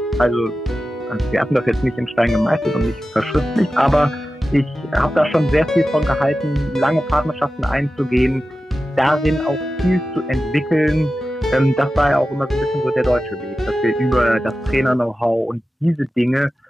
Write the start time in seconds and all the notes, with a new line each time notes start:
Already playing: E4 G#4
0.13 E2, kick
0.46 E4
0.66 B2 B3 D#4 F#4 B4, kick
1.00 F#4
1.20 B2 D#4, kick
1.56 F#4
1.73 B2, kick
2.27 B2 D5, kick
2.62 D#4 A4
2.81 B2 B4, kick
3.02 A4
3.16 D#3
3.20 G4
3.35 B2 B3, kick
3.56 D4
3.71 D#3 B3
3.88 B2 B3, kick
4.42 C#3, kick
4.75 D#3
4.95 E2 G#3 B3 E4, kick
5.31 B3 B4
5.49 E2 B3, kick
5.68 C#5
5.85 B3 B4
6.03 E2 C#5, kick
6.40 B4
6.56 E2, kick
6.75 B4
6.92 B3
7.10 E2 B3, kick
7.45 B3
7.63 E2 B3, kick
7.98 B3
8.17 B2 F#4, kick
8.51 F#4
8.71 C#3, kick
9.05 D#3 D#4
9.25 E2 D#4, kick
9.40 E4
9.60 B3
9.79 E2 G4, kick
10.15 B3
10.33 E2 G#4, kick
10.87 E2 B4, kick
11.21 B3
11.41 A2 A4, kick
11.77 C#4
11.95 A2 G4, kick
12.50 A2 A4, kick
13.04 A2 G4, kick
13.40 C#4
13.58 E2 G#4, kick
13.95 B3
14.12 E2 G#3, kick
14.49 B3
14.66 E2 G#3, kick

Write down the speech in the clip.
Also wir hatten das jetzt nicht in Stein gemeißelt und nicht verschriftlicht, aber ich habe da schon sehr viel von gehalten, lange Partnerschaften einzugehen, darin auch viel zu entwickeln. Ähm, das war ja auch immer so ein bisschen so der deutsche Weg, dass wir über das Trainer-Know-how und diese Dinge